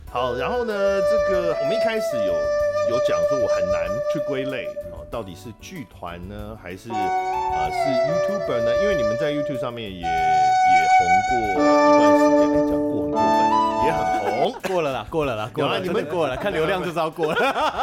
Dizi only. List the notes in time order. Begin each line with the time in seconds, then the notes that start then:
0.16 B4
0.74 D5
1.52 E5
1.99 E5
2.10 D5
6.92 F#5
7.32 A5
7.50 F#5
7.68 E5
8.08 D5
8.39 E5
8.47 D5
10.03 F#5
11.57 D5
13.15 A5
13.51 B5
13.71 A5
13.89 F#5
14.28 E5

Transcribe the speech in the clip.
好，然后呢，这个我们一开始有。有讲说，我很难去归类哦，到底是剧团呢，还是 呃是 YouTuber 呢？因为你们在 YouTube 上面也也红过一段时间，哎，讲过很过分，也很红， 过了啦，过了啦，过了，你们过了，看流量就知道过了。